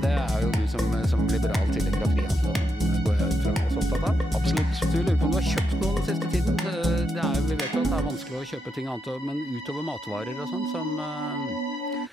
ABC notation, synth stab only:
X:1
M:4/4
L:1/16
Q:"Swing 16ths" 1/4=119
K:Bdor
V:1 name="Synth stab" clef=bass
[E,G,C]3 [E,G,C]2 z [E,G,C]3 [E,G,C] z [E,G,E]2 [E,G,C]3 | [E,G,C]3 [E,G,C]2 z [E,G,C]3 [E,G,C] z [E,G,E]2 [E,G,C]3 | [E,G,C]3 [E,G,C]2 z [E,G,C]3 [E,G,C] z [E,G,E]2 [E,G,C]3 | [E,G,C]3 [E,G,C]2 z [E,G,C]3 [E,G,C] [E,G,E]3 [E,G,B,] [E,G,C] z |
z16 | z16 |]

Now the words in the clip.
Det er jo du som, som liberal tilhenger av frihandel og sånn går jeg ut fra også opptatt av. Absolutt. Så vi lurer på om du har kjøpt noe den siste tiden. det er, vi vet jo at det er vanskelig å kjøpe ting annet, men utover matvarer og sånn, som, eh,